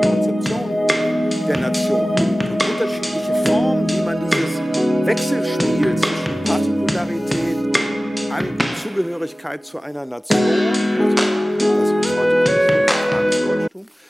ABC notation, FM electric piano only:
X:1
M:4/4
L:1/16
Q:"Swing 16ths" 1/4=70
K:E
V:1 name="FM electric piano"
[F,G,B,D]4- [F,G,B,D] z4 z [F,G,B,E]4 z2 | [E,G,B,D]4 z2 [E,G,B,F]2 z2 [E,G,B,D]4 [G,A,CD]2- | [G,A,CD]4 z12 | [G,B,DF]2 z [G,B,DG]2 z [G,B,DEF]4- [G,B,DEF] z4 z |]